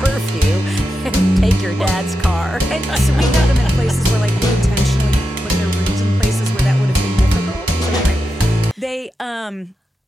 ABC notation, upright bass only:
X:1
M:4/4
L:1/8
Q:"Swing" 1/4=165
K:F
V:1 name="Upright bass" clef=bass
A,,2 G,,2 D,,2 ^F,,2 | G,,2 F,,2 E,,2 D,,2 | C,,2 B,,,2 F,,,2 A,,,2 | B,,,2 C,,2 D,,2 F,,2 |
G,,2 A,,2 C,2 G,,2 | F,, z E,,2 D,,2 A,,,2 |]